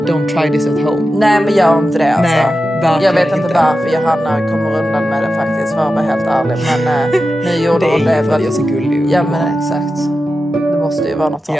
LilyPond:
<<
  \new Staff \with { instrumentName = "Clarinet" } { \time 3/4 \key d \major \tempo 4 = 84 b'8 a'4~ a'16 g'16 a'8. r16 | e''4 d''4 cis''8 b'16 d''16 | cis''2 d''8 cis''8 | b'4. a'16 g'16 a'8 fis'16 e'16 |
d'2 r4 | }
  \new Staff \with { instrumentName = "Nylon-string guitar" } { \time 3/4 \key d \major << { r2. | r2. | r2. | r2. |
r2 <fis' d''>8 <e' cis''>8 | } \\ { \tuplet 3/2 { d8 d'8 a8 fis'8 a8 d'8 a8 d'8 a8 } | \tuplet 3/2 { b,8 b8 g8 d'8 g'8 g8 b8 g8 b8 } | \tuplet 3/2 { a,8 a8 e8 e'8 e8 a8 e8 a8 e8 } | \tuplet 3/2 { b,8 b8 g8 d'8 g'8 g8 a,8 g8 <g cis'>8 } |
\tuplet 3/2 { d8 fis8 d'8 fis8 d'8 fis8 d'8 fis8 d'8 } | } >> }
>>